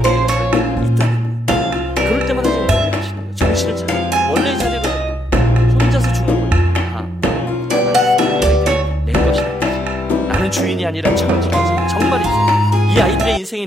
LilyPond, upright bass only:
\new Staff \with { instrumentName = "Upright bass" } { \clef bass \time 4/4 \key f \minor \tempo 4 = 126 bes,,4. bes,4. c,4~ | c,4. g,4. f,4~ | f,4. c,4. bes,,4~ | bes,,4. f,4. b,,4~ |
b,,4. d,4. c,4~ | c,4. g,4. f,4~ | f,4. aes,4. c,4 | }